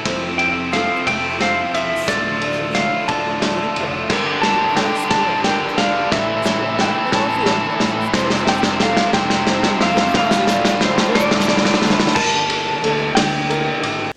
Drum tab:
CC |------------------------|------------------------|x-----------------------|------------------------|
RD |x---x---x---x---x---x---|x---x---x---x---x---x---|----x---x---x---x---x---|------------------------|
SD |o-------o-------o-------|o-------o-------o-------|o---o---o---o---o---o---|o---o---o---o---o---o---|
BD |o-----------o-----------|o-----------o-----------|o-----------o-----------|o-----------o-----------|

CC |------------------------|------------------------|x-----------------------|
RD |------------------------|------------------------|----x---x---x---x---x---|
SD |o-o-o-o-o-o-o-o-o-o-o-o-|o-o-o-o-o-o-o-oooooooooo|------------o-----------|
BD |o-----------o-----------|o-----------o-----------|o-----------------------|